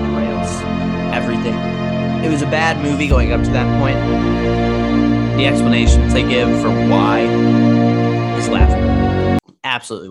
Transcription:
Already playing: D2 A3 F4 D5
0.31 F1 F2 F4 D#5, reverse cymbal
3.11 A#1 A#2 A#3 D4 F4 D5, taiko, impact
5.86 A#1 A#2 A#3 D4 F4 D5, taiko
8.60 F#1 F#2 A#3 C#4 F#4 C#5, taiko

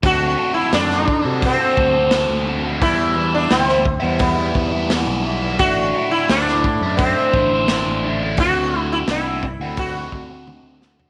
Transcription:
0.03 D2 D3 A3 C4 F#4 A4, kick, open hi-hat
0.37 A3 C4 F#4 A4
0.54 E4
0.71 F#2 D3 A3 C4 D4 F#4 A4, snare, open hi-hat
0.89 C4 F#4 A4, snare
1.07 muted overdriven electric guitar stroke, kick
1.23 C3 C4 F#4 A4
1.42 C4, kick, open hi-hat
1.59 C4 F#4 A4
1.76 D2 A3 C4 F#4 A4, kick
1.94 C4 F#4 A4
2.11 D3 A3 B3 C4 F#4 A4, snare, open hi-hat
2.29 D2
2.46 A3 C4 F#4 A4
2.64 C4 F#4 A4
2.80 E2 E3 G3 B3 E4, kick, open hi-hat
3.15 E3 G3 B3 E4
3.35 D4
3.50 D2 E3 G3 B3 C4 E4, snare, open hi-hat
3.67 G3 B3 E4, snare
3.84 muted overdriven electric guitar stroke, kick
4.00 E2 G3 B3 E4
4.19 B3, kick, open hi-hat
4.35 G3 B3 E4
4.53 E2 E3 G3 B3 E4, kick
4.71 G3 B3 E4
4.89 E3 G3 B3 E4, snare, open hi-hat
5.07 B1
5.25 E3 G3 B3 E4
5.42 G3 B3 E4
5.59 A1 A2 D3 A3 D4 E4 F#4, kick, open hi-hat
5.95 D3 A3 D4 E4
6.11 E4
6.29 D2 A2 D3 A3 D4 E4, snare, open hi-hat
6.47 A3 D4 E4, snare
6.64 muted overdriven electric guitar stroke, kick
6.81 F#2 D4 E4
6.85 A3
6.97 C4, kick, open hi-hat
7.18 A3 D4 E4
7.33 A1 D3 A3 D4, kick
7.38 E4
7.52 A3 D4 E4
7.68 A2 D3 A3 D4 E4, snare, open hi-hat
7.86 A1
8.05 D3 A3 D4 E4
8.22 A3 D4 E4
8.37 D2 D3 A3 F#4, kick, open hi-hat
8.42 C4 F#4
8.76 D3 A3 C4 F#4
8.92 E4
9.08 C2 D3 A3 C4 E4 F#4, snare, open hi-hat
9.27 A3 C4 F#4
9.43 muted overdriven electric guitar stroke, kick
9.60 D2 C4 F#4
9.64 A3
9.77 F#4, kick, open hi-hat
9.95 A3 C4 F#4
10.12 D2 D3 A3 C4 F#4, kick
10.30 A3 C4 F#4
10.47 D3 A3 C4 F#4, high tom
10.63 D2
10.81 D3 A3 C4 F#4, snare
10.98 A3 C4 F#4, floor tom

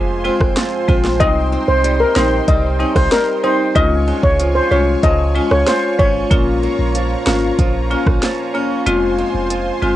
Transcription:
Already playing: F1 F2 C3 F3 G#3 F4 C5 G#5 C6
0.24 G#3 C4 F4
0.40 F1, kick, cross-stick
0.56 F3, snare, closed hi-hat
0.88 A#1 G#3 C4 F4, kick
1.05 snare
1.20 C2 C3 G3 C4 D#4 D#5 G5, kick, closed hi-hat
1.52 C4
1.68 C2 C5
1.84 G3, closed hi-hat
2.00 A#4
2.16 A#1 G3 C4 D#4 C5, snare
2.48 C2 G3 D#5, kick, closed hi-hat
2.79 G3 C4 C#4 D#4
2.96 C2 D#4 C5, kick, cross-stick
3.12 G3 A#4, snare, closed hi-hat
3.43 G3 C4 D#4 C5
3.75 C#2 G#3 C#4 F4 C#5 D#5 G#5 C#6, kick, closed hi-hat
4.08 G#3
4.23 C#2 C#5, kick
4.40 F3, closed hi-hat
4.55 C5
4.71 C2 G#3 C#4 F4 C#5
5.03 C#2 F3 D#5, kick, closed hi-hat
5.35 G#3 C#4 F4
5.51 C#2 C#5, cross-stick
5.67 F3 C5, snare, closed hi-hat
5.99 G#1 G#3 C#4 F4 C#5, kick
6.31 A#1 A#2 A#3 C#4 F4 A#5, kick, closed hi-hat
6.63 A#3
6.79 A#1
6.95 F3, closed hi-hat
7.26 G#1 A#3 C#4 F4, snare
7.59 A#1 F3, kick, closed hi-hat
7.90 A#3 C#4 F4
8.06 A#1, kick, cross-stick
8.23 F3, snare, closed hi-hat
8.54 A#3 C#4 F4
8.86 F1 F2 G#3 C4 F4 C5 G#5 C6, closed hi-hat
9.18 G#3
9.34 F1
9.50 F3, closed hi-hat
9.82 G1 G#3 C4 F4

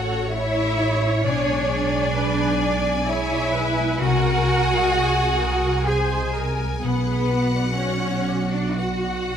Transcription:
Already playing: A1 A2 A3 F#4 A4 C#5 F#5 C#6
0.08 F#5
0.30 E4 A4 C#5 E5
0.54 C#5
0.77 F#4
1.00 A3
1.23 B1 B2 D4 D5 G#5
1.46 G#3
1.69 G#4
1.93 D5
2.15 G#4 B4
2.38 G#5
2.61 D5 D6
2.85 G#5
3.08 E4 G#4 C#5 E5
3.32 D5
3.54 G#4 B4
3.78 G#3
4.00 C2 C3 F#4 A#4 F#5 G#5
4.24 G#3
4.47 G#4
4.71 D#5
4.92 G#4
5.17 G#5
5.39 A#4 D#6
5.65 G#5
5.86 G#4 C5 G#5
6.11 D#5
6.33 G#4 A#4
6.59 G#3
6.81 B1 B2 B3 G#4 B4 F#5
7.06 B3
7.30 F#4
7.55 D5
7.77 C#4 B4 C#5
8.03 F#5
8.28 D6
8.51 D4 D5 F#5
8.76 F#4 B4 F#5
9.03 D5
9.28 F#4

